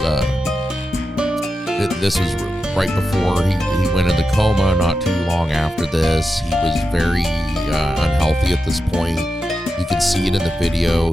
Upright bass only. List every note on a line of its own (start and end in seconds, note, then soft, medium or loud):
0.00 0.15 G1 medium
0.21 0.90 C2 medium
0.94 2.08 A#1 medium
2.15 2.60 G1 medium
2.63 2.86 F1 medium
2.87 4.02 G1 medium
4.08 4.77 C2 medium
4.81 5.96 A#1 medium
6.02 6.71 G1 medium
6.76 7.91 G1 medium
7.96 8.65 C2 medium
8.69 9.84 A#1 medium
9.90 10.36 G1 medium
10.39 10.62 F1 medium
10.64 11.09 G1 medium